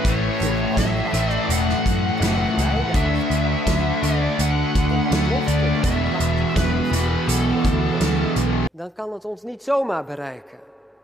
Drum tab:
HH |x-x-x-x-x-x-x-x-|x-x-x-x-x-x-x-x-|x-x-x-x-x-x-x-x-|
SD |----o----o--o---|----o-------o---|----o-------o---|
BD |o---o-----o-----|o---o-----o-----|o---o-----o-----|